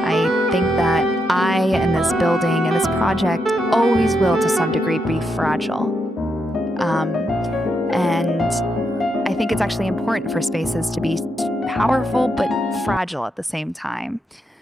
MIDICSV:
0, 0, Header, 1, 3, 480
1, 0, Start_track
1, 0, Tempo, 371287
1, 777, Time_signature, 3, 2, 24, 8
1, 16768, End_track
2, 0, Start_track
2, 0, Title_t, "Tenor saxophone"
2, 0, Program_c, 0, 66
2, 0, Note_on_c, 0, 67, 99
2, 152, Note_on_c, 0, 69, 110
2, 171, Note_off_c, 0, 67, 0
2, 319, Note_on_c, 0, 71, 97
2, 338, Note_off_c, 0, 69, 0
2, 636, Note_on_c, 0, 67, 111
2, 655, Note_off_c, 0, 71, 0
2, 1747, Note_off_c, 0, 67, 0
2, 2244, Note_on_c, 0, 67, 89
2, 2543, Note_on_c, 0, 64, 95
2, 2562, Note_off_c, 0, 67, 0
2, 2721, Note_on_c, 0, 66, 92
2, 2740, Note_off_c, 0, 64, 0
2, 3492, Note_off_c, 0, 66, 0
2, 3499, Note_on_c, 0, 67, 111
2, 3679, Note_on_c, 0, 64, 83
2, 3698, Note_off_c, 0, 67, 0
2, 3976, Note_off_c, 0, 64, 0
2, 4468, Note_on_c, 0, 69, 100
2, 4634, Note_on_c, 0, 66, 88
2, 4653, Note_off_c, 0, 69, 0
2, 4932, Note_off_c, 0, 66, 0
2, 4940, Note_on_c, 0, 67, 106
2, 5601, Note_on_c, 0, 69, 109
2, 5620, Note_off_c, 0, 67, 0
2, 5895, Note_off_c, 0, 69, 0
2, 5900, Note_on_c, 0, 66, 99
2, 5993, Note_off_c, 0, 66, 0
2, 16768, End_track
3, 0, Start_track
3, 0, Title_t, "Grand piano"
3, 0, Program_c, 1, 0
3, 0, Note_on_c, 1, 57, 50
3, 0, Note_on_c, 1, 59, 48
3, 0, Note_on_c, 1, 60, 47
3, 0, Note_on_c, 1, 67, 57
3, 149, Note_off_c, 1, 57, 0
3, 153, Note_off_c, 1, 59, 0
3, 153, Note_off_c, 1, 60, 0
3, 157, Note_off_c, 1, 67, 0
3, 305, Note_on_c, 1, 57, 56
3, 312, Note_on_c, 1, 59, 52
3, 315, Note_on_c, 1, 60, 50
3, 315, Note_on_c, 1, 67, 62
3, 630, Note_off_c, 1, 57, 0
3, 634, Note_off_c, 1, 59, 0
3, 635, Note_off_c, 1, 60, 0
3, 635, Note_off_c, 1, 67, 0
3, 791, Note_on_c, 1, 28, 74
3, 1198, Note_off_c, 1, 28, 0
3, 1260, Note_on_c, 1, 57, 50
3, 1265, Note_on_c, 1, 59, 50
3, 1269, Note_on_c, 1, 67, 53
3, 1270, Note_on_c, 1, 60, 49
3, 1586, Note_off_c, 1, 57, 0
3, 1589, Note_off_c, 1, 59, 0
3, 1591, Note_off_c, 1, 60, 0
3, 1591, Note_off_c, 1, 67, 0
3, 1754, Note_on_c, 1, 57, 53
3, 1758, Note_on_c, 1, 59, 50
3, 1758, Note_on_c, 1, 60, 51
3, 1762, Note_on_c, 1, 67, 56
3, 2073, Note_off_c, 1, 57, 0
3, 2074, Note_off_c, 1, 59, 0
3, 2075, Note_off_c, 1, 60, 0
3, 2077, Note_off_c, 1, 67, 0
3, 2223, Note_on_c, 1, 28, 74
3, 2632, Note_off_c, 1, 28, 0
3, 2699, Note_on_c, 1, 59, 49
3, 2700, Note_on_c, 1, 57, 51
3, 2711, Note_on_c, 1, 60, 45
3, 2713, Note_on_c, 1, 67, 53
3, 3024, Note_off_c, 1, 57, 0
3, 3024, Note_off_c, 1, 59, 0
3, 3030, Note_off_c, 1, 60, 0
3, 3031, Note_off_c, 1, 67, 0
3, 3177, Note_on_c, 1, 57, 54
3, 3180, Note_on_c, 1, 60, 46
3, 3181, Note_on_c, 1, 59, 50
3, 3185, Note_on_c, 1, 67, 58
3, 3502, Note_off_c, 1, 57, 0
3, 3503, Note_off_c, 1, 60, 0
3, 3504, Note_off_c, 1, 59, 0
3, 3506, Note_off_c, 1, 67, 0
3, 3660, Note_on_c, 1, 28, 75
3, 4069, Note_off_c, 1, 28, 0
3, 4135, Note_on_c, 1, 57, 52
3, 4140, Note_on_c, 1, 60, 46
3, 4141, Note_on_c, 1, 59, 49
3, 4146, Note_on_c, 1, 67, 57
3, 4460, Note_off_c, 1, 57, 0
3, 4462, Note_off_c, 1, 60, 0
3, 4463, Note_off_c, 1, 59, 0
3, 4465, Note_off_c, 1, 67, 0
3, 4615, Note_on_c, 1, 59, 48
3, 4616, Note_on_c, 1, 57, 54
3, 4617, Note_on_c, 1, 60, 54
3, 4622, Note_on_c, 1, 67, 61
3, 4939, Note_off_c, 1, 59, 0
3, 4940, Note_off_c, 1, 57, 0
3, 4940, Note_off_c, 1, 60, 0
3, 4943, Note_off_c, 1, 67, 0
3, 5096, Note_on_c, 1, 28, 78
3, 5505, Note_off_c, 1, 28, 0
3, 5568, Note_on_c, 1, 57, 54
3, 5568, Note_on_c, 1, 59, 48
3, 5570, Note_on_c, 1, 60, 49
3, 5579, Note_on_c, 1, 67, 59
3, 5895, Note_off_c, 1, 57, 0
3, 5895, Note_off_c, 1, 59, 0
3, 5896, Note_off_c, 1, 60, 0
3, 5900, Note_off_c, 1, 67, 0
3, 6045, Note_on_c, 1, 57, 55
3, 6055, Note_on_c, 1, 59, 53
3, 6055, Note_on_c, 1, 60, 50
3, 6057, Note_on_c, 1, 67, 60
3, 6373, Note_off_c, 1, 57, 0
3, 6378, Note_off_c, 1, 59, 0
3, 6378, Note_off_c, 1, 60, 0
3, 6379, Note_off_c, 1, 67, 0
3, 6520, Note_on_c, 1, 34, 80
3, 6936, Note_off_c, 1, 34, 0
3, 7003, Note_on_c, 1, 56, 55
3, 7005, Note_on_c, 1, 58, 48
3, 7006, Note_on_c, 1, 60, 48
3, 7008, Note_on_c, 1, 62, 47
3, 7012, Note_on_c, 1, 67, 60
3, 7331, Note_off_c, 1, 56, 0
3, 7332, Note_off_c, 1, 58, 0
3, 7333, Note_off_c, 1, 60, 0
3, 7334, Note_off_c, 1, 62, 0
3, 7336, Note_off_c, 1, 67, 0
3, 7490, Note_on_c, 1, 56, 57
3, 7492, Note_on_c, 1, 58, 51
3, 7496, Note_on_c, 1, 60, 55
3, 7496, Note_on_c, 1, 67, 62
3, 7501, Note_on_c, 1, 62, 51
3, 7815, Note_off_c, 1, 56, 0
3, 7816, Note_off_c, 1, 58, 0
3, 7818, Note_off_c, 1, 60, 0
3, 7818, Note_off_c, 1, 67, 0
3, 7820, Note_off_c, 1, 62, 0
3, 7972, Note_on_c, 1, 51, 69
3, 7973, Note_on_c, 1, 39, 67
3, 8382, Note_off_c, 1, 51, 0
3, 8383, Note_off_c, 1, 39, 0
3, 8452, Note_on_c, 1, 60, 48
3, 8454, Note_on_c, 1, 56, 51
3, 8457, Note_on_c, 1, 61, 44
3, 8457, Note_on_c, 1, 63, 44
3, 8464, Note_on_c, 1, 65, 57
3, 8464, Note_on_c, 1, 75, 83
3, 8756, Note_off_c, 1, 75, 0
3, 8773, Note_on_c, 1, 72, 88
3, 8776, Note_off_c, 1, 60, 0
3, 8777, Note_off_c, 1, 56, 0
3, 8779, Note_off_c, 1, 61, 0
3, 8779, Note_off_c, 1, 63, 0
3, 8782, Note_off_c, 1, 65, 0
3, 8926, Note_off_c, 1, 72, 0
3, 8926, Note_on_c, 1, 56, 51
3, 8927, Note_on_c, 1, 60, 47
3, 8928, Note_on_c, 1, 61, 46
3, 8935, Note_on_c, 1, 63, 50
3, 8940, Note_on_c, 1, 65, 62
3, 8955, Note_on_c, 1, 73, 75
3, 9234, Note_on_c, 1, 75, 93
3, 9242, Note_off_c, 1, 73, 0
3, 9253, Note_off_c, 1, 56, 0
3, 9254, Note_off_c, 1, 60, 0
3, 9254, Note_off_c, 1, 61, 0
3, 9258, Note_off_c, 1, 63, 0
3, 9260, Note_off_c, 1, 65, 0
3, 9397, Note_off_c, 1, 75, 0
3, 9405, Note_on_c, 1, 34, 80
3, 9427, Note_on_c, 1, 77, 89
3, 9718, Note_off_c, 1, 77, 0
3, 9732, Note_on_c, 1, 73, 93
3, 9819, Note_off_c, 1, 34, 0
3, 9886, Note_off_c, 1, 73, 0
3, 9886, Note_on_c, 1, 56, 54
3, 9890, Note_on_c, 1, 60, 51
3, 9890, Note_on_c, 1, 61, 48
3, 9892, Note_on_c, 1, 63, 48
3, 9902, Note_on_c, 1, 65, 60
3, 9908, Note_on_c, 1, 70, 74
3, 10199, Note_off_c, 1, 70, 0
3, 10214, Note_off_c, 1, 56, 0
3, 10216, Note_off_c, 1, 60, 0
3, 10216, Note_off_c, 1, 61, 0
3, 10217, Note_off_c, 1, 63, 0
3, 10219, Note_on_c, 1, 72, 90
3, 10222, Note_off_c, 1, 65, 0
3, 10364, Note_on_c, 1, 56, 52
3, 10366, Note_on_c, 1, 60, 49
3, 10370, Note_off_c, 1, 72, 0
3, 10371, Note_on_c, 1, 65, 60
3, 10372, Note_on_c, 1, 61, 47
3, 10377, Note_on_c, 1, 63, 54
3, 10389, Note_on_c, 1, 73, 73
3, 10680, Note_off_c, 1, 73, 0
3, 10694, Note_off_c, 1, 56, 0
3, 10695, Note_off_c, 1, 60, 0
3, 10697, Note_off_c, 1, 65, 0
3, 10698, Note_off_c, 1, 61, 0
3, 10700, Note_off_c, 1, 63, 0
3, 10702, Note_on_c, 1, 75, 83
3, 10852, Note_off_c, 1, 75, 0
3, 10853, Note_on_c, 1, 34, 83
3, 10854, Note_on_c, 1, 77, 103
3, 11153, Note_off_c, 1, 77, 0
3, 11164, Note_on_c, 1, 68, 65
3, 11265, Note_off_c, 1, 34, 0
3, 11324, Note_off_c, 1, 68, 0
3, 11327, Note_on_c, 1, 56, 56
3, 11329, Note_on_c, 1, 73, 70
3, 11334, Note_on_c, 1, 60, 50
3, 11338, Note_on_c, 1, 61, 49
3, 11340, Note_on_c, 1, 63, 46
3, 11342, Note_on_c, 1, 65, 61
3, 11631, Note_off_c, 1, 73, 0
3, 11641, Note_on_c, 1, 77, 101
3, 11657, Note_off_c, 1, 56, 0
3, 11660, Note_off_c, 1, 60, 0
3, 11662, Note_off_c, 1, 61, 0
3, 11663, Note_off_c, 1, 63, 0
3, 11664, Note_off_c, 1, 65, 0
3, 11802, Note_off_c, 1, 77, 0
3, 11811, Note_on_c, 1, 56, 54
3, 11811, Note_on_c, 1, 60, 50
3, 11815, Note_on_c, 1, 61, 53
3, 11817, Note_on_c, 1, 63, 54
3, 11820, Note_on_c, 1, 65, 66
3, 11824, Note_on_c, 1, 75, 76
3, 12119, Note_off_c, 1, 75, 0
3, 12126, Note_on_c, 1, 77, 88
3, 12139, Note_off_c, 1, 56, 0
3, 12139, Note_off_c, 1, 60, 0
3, 12141, Note_off_c, 1, 61, 0
3, 12142, Note_off_c, 1, 63, 0
3, 12143, Note_off_c, 1, 65, 0
3, 12294, Note_on_c, 1, 34, 75
3, 12708, Note_off_c, 1, 34, 0
3, 12778, Note_on_c, 1, 56, 53
3, 12778, Note_on_c, 1, 60, 45
3, 12783, Note_on_c, 1, 61, 51
3, 12787, Note_on_c, 1, 63, 47
3, 12787, Note_on_c, 1, 65, 55
3, 13104, Note_off_c, 1, 56, 0
3, 13104, Note_off_c, 1, 60, 0
3, 13107, Note_off_c, 1, 61, 0
3, 13108, Note_off_c, 1, 65, 0
3, 13109, Note_off_c, 1, 63, 0
3, 13202, Note_off_c, 1, 77, 0
3, 13254, Note_on_c, 1, 56, 50
3, 13258, Note_on_c, 1, 60, 50
3, 13261, Note_on_c, 1, 61, 48
3, 13262, Note_on_c, 1, 63, 48
3, 13265, Note_on_c, 1, 65, 63
3, 13583, Note_off_c, 1, 56, 0
3, 13585, Note_off_c, 1, 60, 0
3, 13587, Note_off_c, 1, 61, 0
3, 13587, Note_off_c, 1, 63, 0
3, 13589, Note_off_c, 1, 65, 0
3, 13747, Note_on_c, 1, 34, 76
3, 14157, Note_off_c, 1, 34, 0
3, 14214, Note_on_c, 1, 56, 52
3, 14216, Note_on_c, 1, 60, 47
3, 14219, Note_on_c, 1, 63, 51
3, 14221, Note_on_c, 1, 61, 49
3, 14226, Note_on_c, 1, 65, 58
3, 14545, Note_off_c, 1, 56, 0
3, 14546, Note_off_c, 1, 60, 0
3, 14547, Note_off_c, 1, 63, 0
3, 14548, Note_off_c, 1, 61, 0
3, 14551, Note_off_c, 1, 65, 0
3, 14704, Note_on_c, 1, 56, 55
3, 14711, Note_on_c, 1, 60, 47
3, 14712, Note_on_c, 1, 61, 48
3, 14716, Note_on_c, 1, 63, 53
3, 14717, Note_on_c, 1, 65, 65
3, 14718, Note_on_c, 1, 77, 73
3, 15012, Note_off_c, 1, 77, 0
3, 15027, Note_on_c, 1, 78, 86
3, 15030, Note_off_c, 1, 56, 0
3, 15034, Note_off_c, 1, 60, 0
3, 15034, Note_off_c, 1, 61, 0
3, 15036, Note_off_c, 1, 63, 0
3, 15037, Note_off_c, 1, 65, 0
3, 15181, Note_off_c, 1, 78, 0
3, 15196, Note_on_c, 1, 34, 76
3, 15201, Note_on_c, 1, 80, 91
3, 15494, Note_off_c, 1, 80, 0
3, 15517, Note_on_c, 1, 73, 74
3, 15603, Note_off_c, 1, 34, 0
3, 15667, Note_off_c, 1, 73, 0
3, 15673, Note_on_c, 1, 56, 57
3, 15676, Note_on_c, 1, 61, 53
3, 15677, Note_on_c, 1, 63, 48
3, 15679, Note_on_c, 1, 60, 50
3, 15683, Note_on_c, 1, 65, 61
3, 15683, Note_on_c, 1, 77, 89
3, 15975, Note_off_c, 1, 77, 0
3, 15991, Note_on_c, 1, 80, 104
3, 15996, Note_off_c, 1, 56, 0
3, 15998, Note_off_c, 1, 61, 0
3, 15998, Note_off_c, 1, 63, 0
3, 15999, Note_off_c, 1, 60, 0
3, 16001, Note_off_c, 1, 65, 0
3, 16145, Note_off_c, 1, 80, 0
3, 16149, Note_on_c, 1, 56, 59
3, 16153, Note_on_c, 1, 60, 52
3, 16154, Note_on_c, 1, 61, 49
3, 16160, Note_on_c, 1, 65, 65
3, 16161, Note_on_c, 1, 63, 48
3, 16171, Note_on_c, 1, 82, 106
3, 16460, Note_off_c, 1, 82, 0
3, 16469, Note_on_c, 1, 80, 94
3, 16475, Note_off_c, 1, 56, 0
3, 16477, Note_off_c, 1, 60, 0
3, 16477, Note_off_c, 1, 61, 0
3, 16480, Note_off_c, 1, 63, 0
3, 16480, Note_off_c, 1, 65, 0
3, 16627, Note_on_c, 1, 34, 80
3, 16768, Note_off_c, 1, 34, 0
3, 16768, Note_off_c, 1, 80, 0
3, 16768, End_track
0, 0, End_of_file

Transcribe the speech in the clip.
I think that I and this building and this project always will to some degree be fragile. Um and I think it's actually important for spaces to be powerful but fragile at the same time.